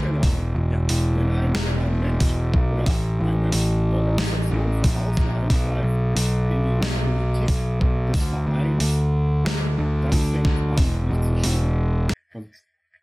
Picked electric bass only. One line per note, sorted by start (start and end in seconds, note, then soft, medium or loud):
0.00 0.20 D2 medium
0.23 0.55 E1 medium
0.56 0.88 E1 medium
0.89 1.52 E1 medium
2.21 2.52 E1 medium
2.53 2.85 B1 medium
2.86 3.18 A1 medium
3.20 3.52 A1 medium
3.53 4.16 A1 medium
4.51 4.83 A1 medium
4.84 5.48 A#1 medium
5.50 5.82 B1 medium
5.83 6.15 B1 medium
6.16 6.79 B1 medium
6.82 7.45 B1 medium
7.48 7.80 B1 medium
7.81 8.13 B1 medium
8.14 8.46 D2 medium
8.47 8.79 D2 medium
8.80 9.43 D2 medium
9.46 9.78 D2 medium
9.78 10.10 D2 medium
10.12 10.75 D2 medium
10.78 11.09 E1 medium
11.11 11.43 E1 medium
11.45 12.08 E1 medium
12.10 12.14 E1 medium